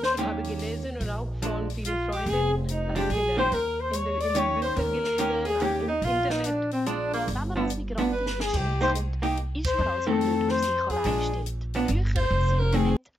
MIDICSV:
0, 0, Header, 1, 6, 480
1, 0, Start_track
1, 0, Tempo, 418410
1, 1160, Time_signature, 3, 2, 24, 8
1, 14876, End_track
2, 0, Start_track
2, 0, Title_t, "Alto saxophone"
2, 0, Program_c, 0, 65
2, 41, Note_on_c, 0, 72, 67
2, 193, Note_off_c, 0, 72, 0
2, 2132, Note_on_c, 0, 65, 57
2, 2416, Note_off_c, 0, 65, 0
2, 2441, Note_on_c, 0, 67, 69
2, 2623, Note_on_c, 0, 68, 66
2, 2640, Note_off_c, 0, 67, 0
2, 2909, Note_off_c, 0, 68, 0
2, 2916, Note_on_c, 0, 60, 35
2, 3100, Note_off_c, 0, 60, 0
2, 3100, Note_on_c, 0, 63, 52
2, 3388, Note_off_c, 0, 63, 0
2, 3394, Note_on_c, 0, 67, 63
2, 3561, Note_on_c, 0, 68, 61
2, 3578, Note_off_c, 0, 67, 0
2, 3871, Note_off_c, 0, 68, 0
2, 3882, Note_on_c, 0, 72, 83
2, 4064, Note_on_c, 0, 70, 68
2, 4081, Note_off_c, 0, 72, 0
2, 4359, Note_on_c, 0, 72, 61
2, 4376, Note_off_c, 0, 70, 0
2, 4532, Note_on_c, 0, 73, 66
2, 4549, Note_off_c, 0, 72, 0
2, 4817, Note_on_c, 0, 74, 75
2, 4835, Note_off_c, 0, 73, 0
2, 4998, Note_on_c, 0, 73, 67
2, 5015, Note_off_c, 0, 74, 0
2, 5295, Note_off_c, 0, 73, 0
2, 5302, Note_on_c, 0, 72, 70
2, 5465, Note_on_c, 0, 70, 67
2, 5482, Note_off_c, 0, 72, 0
2, 6246, Note_off_c, 0, 70, 0
2, 6253, Note_on_c, 0, 68, 64
2, 6443, Note_on_c, 0, 67, 61
2, 6460, Note_off_c, 0, 68, 0
2, 6738, Note_off_c, 0, 67, 0
2, 6745, Note_on_c, 0, 63, 69
2, 6929, Note_on_c, 0, 65, 75
2, 6946, Note_off_c, 0, 63, 0
2, 7218, Note_off_c, 0, 65, 0
2, 7225, Note_on_c, 0, 63, 62
2, 7409, Note_on_c, 0, 62, 54
2, 7426, Note_off_c, 0, 63, 0
2, 7708, Note_off_c, 0, 62, 0
2, 7714, Note_on_c, 0, 60, 59
2, 7881, Note_on_c, 0, 62, 67
2, 7899, Note_off_c, 0, 60, 0
2, 8182, Note_off_c, 0, 62, 0
2, 8189, Note_on_c, 0, 58, 63
2, 8343, Note_off_c, 0, 58, 0
2, 9317, Note_on_c, 0, 71, 67
2, 9636, Note_on_c, 0, 68, 69
2, 9653, Note_off_c, 0, 71, 0
2, 9814, Note_on_c, 0, 67, 62
2, 9831, Note_off_c, 0, 68, 0
2, 10107, Note_off_c, 0, 67, 0
2, 10114, Note_on_c, 0, 72, 67
2, 10267, Note_off_c, 0, 72, 0
2, 11073, Note_on_c, 0, 72, 66
2, 11556, Note_on_c, 0, 69, 61
2, 11573, Note_off_c, 0, 72, 0
2, 12031, Note_on_c, 0, 72, 73
2, 12048, Note_off_c, 0, 69, 0
2, 12503, Note_off_c, 0, 72, 0
2, 12510, Note_on_c, 0, 68, 69
2, 13112, Note_off_c, 0, 68, 0
2, 13954, Note_on_c, 0, 72, 72
2, 14436, Note_on_c, 0, 70, 70
2, 14453, Note_off_c, 0, 72, 0
2, 14627, Note_on_c, 0, 68, 62
2, 14644, Note_off_c, 0, 70, 0
2, 14876, Note_off_c, 0, 68, 0
2, 14876, End_track
3, 0, Start_track
3, 0, Title_t, "Flugelhorn"
3, 0, Program_c, 1, 56
3, 59, Note_on_c, 1, 72, 84
3, 152, Note_off_c, 1, 72, 0
3, 2162, Note_on_c, 1, 65, 62
3, 2432, Note_off_c, 1, 65, 0
3, 2468, Note_on_c, 1, 67, 82
3, 2646, Note_on_c, 1, 68, 84
3, 2664, Note_off_c, 1, 67, 0
3, 2934, Note_off_c, 1, 68, 0
3, 2950, Note_on_c, 1, 60, 42
3, 3119, Note_on_c, 1, 63, 63
3, 3134, Note_off_c, 1, 60, 0
3, 3405, Note_off_c, 1, 63, 0
3, 3412, Note_on_c, 1, 67, 77
3, 3595, Note_on_c, 1, 68, 67
3, 3612, Note_off_c, 1, 67, 0
3, 3888, Note_off_c, 1, 68, 0
3, 3897, Note_on_c, 1, 72, 92
3, 4063, Note_on_c, 1, 70, 77
3, 4081, Note_off_c, 1, 72, 0
3, 4376, Note_on_c, 1, 72, 78
3, 4393, Note_off_c, 1, 70, 0
3, 4551, Note_on_c, 1, 73, 80
3, 4568, Note_off_c, 1, 72, 0
3, 4847, Note_on_c, 1, 74, 97
3, 4864, Note_off_c, 1, 73, 0
3, 5036, Note_on_c, 1, 73, 82
3, 5053, Note_off_c, 1, 74, 0
3, 5322, Note_off_c, 1, 73, 0
3, 5329, Note_on_c, 1, 72, 78
3, 5503, Note_on_c, 1, 70, 84
3, 5520, Note_off_c, 1, 72, 0
3, 6280, Note_off_c, 1, 70, 0
3, 6290, Note_on_c, 1, 68, 84
3, 6466, Note_on_c, 1, 67, 70
3, 6484, Note_off_c, 1, 68, 0
3, 6756, Note_off_c, 1, 67, 0
3, 6763, Note_on_c, 1, 63, 82
3, 6939, Note_on_c, 1, 65, 80
3, 6957, Note_off_c, 1, 63, 0
3, 7233, Note_off_c, 1, 65, 0
3, 7240, Note_on_c, 1, 63, 78
3, 7414, Note_on_c, 1, 62, 67
3, 7431, Note_off_c, 1, 63, 0
3, 7716, Note_off_c, 1, 62, 0
3, 7726, Note_on_c, 1, 60, 75
3, 7890, Note_on_c, 1, 62, 72
3, 7907, Note_off_c, 1, 60, 0
3, 8186, Note_off_c, 1, 62, 0
3, 8193, Note_on_c, 1, 58, 74
3, 8291, Note_off_c, 1, 58, 0
3, 9345, Note_on_c, 1, 71, 74
3, 9662, Note_on_c, 1, 68, 83
3, 9679, Note_off_c, 1, 71, 0
3, 9835, Note_on_c, 1, 67, 76
3, 9852, Note_off_c, 1, 68, 0
3, 10127, Note_off_c, 1, 67, 0
3, 10132, Note_on_c, 1, 72, 87
3, 10226, Note_off_c, 1, 72, 0
3, 11102, Note_on_c, 1, 72, 90
3, 11578, Note_on_c, 1, 69, 80
3, 11595, Note_off_c, 1, 72, 0
3, 12059, Note_on_c, 1, 72, 95
3, 12077, Note_off_c, 1, 69, 0
3, 12514, Note_off_c, 1, 72, 0
3, 12521, Note_on_c, 1, 68, 78
3, 13118, Note_off_c, 1, 68, 0
3, 13984, Note_on_c, 1, 72, 77
3, 14465, Note_on_c, 1, 70, 86
3, 14482, Note_off_c, 1, 72, 0
3, 14636, Note_on_c, 1, 68, 71
3, 14653, Note_off_c, 1, 70, 0
3, 14876, Note_off_c, 1, 68, 0
3, 14876, End_track
4, 0, Start_track
4, 0, Title_t, "Hollow-body jazz guitar"
4, 0, Program_c, 2, 26
4, 206, Note_on_c, 2, 51, 59
4, 212, Note_on_c, 2, 58, 62
4, 216, Note_on_c, 2, 67, 63
4, 218, Note_on_c, 2, 61, 62
4, 933, Note_off_c, 2, 51, 0
4, 936, Note_off_c, 2, 58, 0
4, 938, Note_off_c, 2, 67, 0
4, 939, Note_off_c, 2, 61, 0
4, 1631, Note_on_c, 2, 53, 55
4, 1638, Note_on_c, 2, 56, 51
4, 1642, Note_on_c, 2, 62, 56
4, 1916, Note_off_c, 2, 53, 0
4, 1920, Note_off_c, 2, 56, 0
4, 1922, Note_off_c, 2, 62, 0
4, 3386, Note_on_c, 2, 53, 66
4, 3400, Note_on_c, 2, 56, 68
4, 3402, Note_on_c, 2, 62, 78
4, 3538, Note_off_c, 2, 53, 0
4, 3545, Note_off_c, 2, 56, 0
4, 3546, Note_off_c, 2, 62, 0
4, 3863, Note_on_c, 2, 51, 60
4, 3875, Note_on_c, 2, 58, 61
4, 3876, Note_on_c, 2, 61, 61
4, 3882, Note_on_c, 2, 67, 61
4, 4017, Note_off_c, 2, 51, 0
4, 4023, Note_off_c, 2, 58, 0
4, 4023, Note_off_c, 2, 61, 0
4, 4026, Note_off_c, 2, 67, 0
4, 4987, Note_on_c, 2, 51, 53
4, 5001, Note_on_c, 2, 58, 52
4, 5003, Note_on_c, 2, 61, 57
4, 5007, Note_on_c, 2, 67, 59
4, 5720, Note_off_c, 2, 51, 0
4, 5727, Note_off_c, 2, 58, 0
4, 5728, Note_off_c, 2, 61, 0
4, 5730, Note_off_c, 2, 67, 0
4, 5949, Note_on_c, 2, 51, 53
4, 5955, Note_on_c, 2, 58, 53
4, 5960, Note_on_c, 2, 61, 57
4, 5966, Note_on_c, 2, 67, 58
4, 6233, Note_off_c, 2, 51, 0
4, 6236, Note_off_c, 2, 58, 0
4, 6238, Note_off_c, 2, 61, 0
4, 6241, Note_off_c, 2, 67, 0
4, 6435, Note_on_c, 2, 51, 59
4, 6444, Note_on_c, 2, 58, 56
4, 6445, Note_on_c, 2, 61, 60
4, 6446, Note_on_c, 2, 67, 57
4, 6715, Note_off_c, 2, 51, 0
4, 6720, Note_off_c, 2, 58, 0
4, 6721, Note_off_c, 2, 61, 0
4, 6721, Note_off_c, 2, 67, 0
4, 7876, Note_on_c, 2, 53, 44
4, 7879, Note_on_c, 2, 56, 50
4, 7891, Note_on_c, 2, 62, 54
4, 8355, Note_off_c, 2, 53, 0
4, 8357, Note_off_c, 2, 56, 0
4, 8362, Note_off_c, 2, 62, 0
4, 8669, Note_on_c, 2, 53, 65
4, 8680, Note_on_c, 2, 59, 62
4, 8686, Note_on_c, 2, 62, 64
4, 8819, Note_off_c, 2, 53, 0
4, 8824, Note_off_c, 2, 59, 0
4, 8827, Note_off_c, 2, 62, 0
4, 9152, Note_on_c, 2, 53, 64
4, 9161, Note_on_c, 2, 59, 73
4, 9165, Note_on_c, 2, 62, 75
4, 9300, Note_off_c, 2, 53, 0
4, 9304, Note_off_c, 2, 59, 0
4, 9307, Note_off_c, 2, 62, 0
4, 10105, Note_on_c, 2, 58, 54
4, 10118, Note_on_c, 2, 63, 51
4, 10123, Note_on_c, 2, 67, 54
4, 10257, Note_off_c, 2, 58, 0
4, 10264, Note_off_c, 2, 63, 0
4, 10266, Note_off_c, 2, 67, 0
4, 10580, Note_on_c, 2, 58, 61
4, 10588, Note_on_c, 2, 63, 66
4, 10593, Note_on_c, 2, 67, 67
4, 10735, Note_off_c, 2, 58, 0
4, 10739, Note_off_c, 2, 63, 0
4, 10741, Note_off_c, 2, 67, 0
4, 11548, Note_on_c, 2, 51, 55
4, 11553, Note_on_c, 2, 57, 64
4, 11559, Note_on_c, 2, 60, 63
4, 12163, Note_off_c, 2, 51, 0
4, 12166, Note_off_c, 2, 57, 0
4, 12168, Note_off_c, 2, 60, 0
4, 12683, Note_on_c, 2, 53, 53
4, 12691, Note_on_c, 2, 56, 55
4, 12692, Note_on_c, 2, 62, 61
4, 12961, Note_off_c, 2, 53, 0
4, 12966, Note_off_c, 2, 56, 0
4, 12966, Note_off_c, 2, 62, 0
4, 13479, Note_on_c, 2, 53, 64
4, 13487, Note_on_c, 2, 59, 72
4, 13490, Note_on_c, 2, 62, 73
4, 13625, Note_off_c, 2, 53, 0
4, 13630, Note_off_c, 2, 59, 0
4, 13631, Note_off_c, 2, 62, 0
4, 14601, Note_on_c, 2, 51, 52
4, 14612, Note_on_c, 2, 57, 58
4, 14618, Note_on_c, 2, 60, 63
4, 14876, Note_off_c, 2, 51, 0
4, 14876, Note_off_c, 2, 57, 0
4, 14876, Note_off_c, 2, 60, 0
4, 14876, End_track
5, 0, Start_track
5, 0, Title_t, "Upright bass"
5, 0, Program_c, 3, 32
5, 0, Note_on_c, 3, 39, 83
5, 1109, Note_off_c, 3, 39, 0
5, 1148, Note_on_c, 3, 34, 81
5, 2547, Note_off_c, 3, 34, 0
5, 2592, Note_on_c, 3, 29, 79
5, 3508, Note_off_c, 3, 29, 0
5, 3553, Note_on_c, 3, 34, 71
5, 4001, Note_off_c, 3, 34, 0
5, 4037, Note_on_c, 3, 39, 75
5, 5429, Note_off_c, 3, 39, 0
5, 5465, Note_on_c, 3, 39, 81
5, 6863, Note_off_c, 3, 39, 0
5, 6903, Note_on_c, 3, 34, 79
5, 8303, Note_off_c, 3, 34, 0
5, 8345, Note_on_c, 3, 31, 79
5, 9744, Note_off_c, 3, 31, 0
5, 9790, Note_on_c, 3, 36, 75
5, 11188, Note_off_c, 3, 36, 0
5, 11227, Note_on_c, 3, 41, 80
5, 12627, Note_off_c, 3, 41, 0
5, 12674, Note_on_c, 3, 34, 79
5, 13590, Note_off_c, 3, 34, 0
5, 13636, Note_on_c, 3, 31, 74
5, 14083, Note_off_c, 3, 31, 0
5, 14117, Note_on_c, 3, 29, 81
5, 14876, Note_off_c, 3, 29, 0
5, 14876, End_track
6, 0, Start_track
6, 0, Title_t, "Drums"
6, 35, Note_on_c, 9, 38, 54
6, 150, Note_off_c, 9, 38, 0
6, 196, Note_on_c, 9, 42, 45
6, 311, Note_off_c, 9, 42, 0
6, 510, Note_on_c, 9, 46, 36
6, 625, Note_off_c, 9, 46, 0
6, 679, Note_on_c, 9, 46, 41
6, 793, Note_off_c, 9, 46, 0
6, 1154, Note_on_c, 9, 46, 41
6, 1268, Note_off_c, 9, 46, 0
6, 1632, Note_on_c, 9, 42, 47
6, 1747, Note_off_c, 9, 42, 0
6, 1947, Note_on_c, 9, 46, 37
6, 2062, Note_off_c, 9, 46, 0
6, 2119, Note_on_c, 9, 42, 48
6, 2233, Note_off_c, 9, 42, 0
6, 2435, Note_on_c, 9, 46, 34
6, 2550, Note_off_c, 9, 46, 0
6, 2597, Note_on_c, 9, 46, 42
6, 2711, Note_off_c, 9, 46, 0
6, 3080, Note_on_c, 9, 42, 46
6, 3194, Note_off_c, 9, 42, 0
6, 3390, Note_on_c, 9, 46, 36
6, 3505, Note_off_c, 9, 46, 0
6, 3556, Note_on_c, 9, 46, 39
6, 3671, Note_off_c, 9, 46, 0
6, 4035, Note_on_c, 9, 46, 42
6, 4150, Note_off_c, 9, 46, 0
6, 4511, Note_on_c, 9, 42, 49
6, 4626, Note_off_c, 9, 42, 0
6, 4822, Note_on_c, 9, 46, 36
6, 4937, Note_off_c, 9, 46, 0
6, 4987, Note_on_c, 9, 42, 46
6, 5102, Note_off_c, 9, 42, 0
6, 5298, Note_on_c, 9, 46, 35
6, 5412, Note_off_c, 9, 46, 0
6, 5466, Note_on_c, 9, 46, 42
6, 5581, Note_off_c, 9, 46, 0
6, 5782, Note_on_c, 9, 38, 37
6, 5897, Note_off_c, 9, 38, 0
6, 5942, Note_on_c, 9, 42, 47
6, 6057, Note_off_c, 9, 42, 0
6, 6252, Note_on_c, 9, 46, 37
6, 6367, Note_off_c, 9, 46, 0
6, 6423, Note_on_c, 9, 46, 41
6, 6538, Note_off_c, 9, 46, 0
6, 6907, Note_on_c, 9, 46, 42
6, 7022, Note_off_c, 9, 46, 0
6, 7226, Note_on_c, 9, 38, 52
6, 7341, Note_off_c, 9, 38, 0
6, 7386, Note_on_c, 9, 42, 47
6, 7501, Note_off_c, 9, 42, 0
6, 7702, Note_on_c, 9, 46, 36
6, 7817, Note_off_c, 9, 46, 0
6, 7873, Note_on_c, 9, 42, 45
6, 7988, Note_off_c, 9, 42, 0
6, 8182, Note_on_c, 9, 46, 35
6, 8297, Note_off_c, 9, 46, 0
6, 8349, Note_on_c, 9, 46, 45
6, 8463, Note_off_c, 9, 46, 0
6, 8833, Note_on_c, 9, 42, 48
6, 8948, Note_off_c, 9, 42, 0
6, 9149, Note_on_c, 9, 46, 37
6, 9264, Note_off_c, 9, 46, 0
6, 9478, Note_on_c, 9, 38, 52
6, 9593, Note_off_c, 9, 38, 0
6, 9637, Note_on_c, 9, 38, 68
6, 9752, Note_off_c, 9, 38, 0
6, 9794, Note_on_c, 9, 36, 67
6, 9796, Note_on_c, 9, 49, 61
6, 9908, Note_off_c, 9, 36, 0
6, 9911, Note_off_c, 9, 49, 0
6, 10270, Note_on_c, 9, 42, 50
6, 10385, Note_off_c, 9, 42, 0
6, 10586, Note_on_c, 9, 46, 35
6, 10701, Note_off_c, 9, 46, 0
6, 10754, Note_on_c, 9, 42, 46
6, 10868, Note_off_c, 9, 42, 0
6, 11064, Note_on_c, 9, 51, 68
6, 11068, Note_on_c, 9, 36, 75
6, 11179, Note_off_c, 9, 51, 0
6, 11183, Note_off_c, 9, 36, 0
6, 11712, Note_on_c, 9, 46, 42
6, 11827, Note_off_c, 9, 46, 0
6, 12029, Note_on_c, 9, 38, 36
6, 12144, Note_off_c, 9, 38, 0
6, 12187, Note_on_c, 9, 42, 49
6, 12190, Note_on_c, 9, 38, 35
6, 12302, Note_off_c, 9, 42, 0
6, 12305, Note_off_c, 9, 38, 0
6, 12501, Note_on_c, 9, 46, 35
6, 12507, Note_on_c, 9, 36, 51
6, 12616, Note_off_c, 9, 46, 0
6, 12621, Note_off_c, 9, 36, 0
6, 12664, Note_on_c, 9, 46, 44
6, 12778, Note_off_c, 9, 46, 0
6, 13147, Note_on_c, 9, 42, 50
6, 13262, Note_off_c, 9, 42, 0
6, 13464, Note_on_c, 9, 46, 37
6, 13579, Note_off_c, 9, 46, 0
6, 13630, Note_on_c, 9, 42, 49
6, 13745, Note_off_c, 9, 42, 0
6, 13945, Note_on_c, 9, 51, 66
6, 13948, Note_on_c, 9, 36, 77
6, 14060, Note_off_c, 9, 51, 0
6, 14063, Note_off_c, 9, 36, 0
6, 14596, Note_on_c, 9, 46, 42
6, 14710, Note_off_c, 9, 46, 0
6, 14876, End_track
0, 0, End_of_file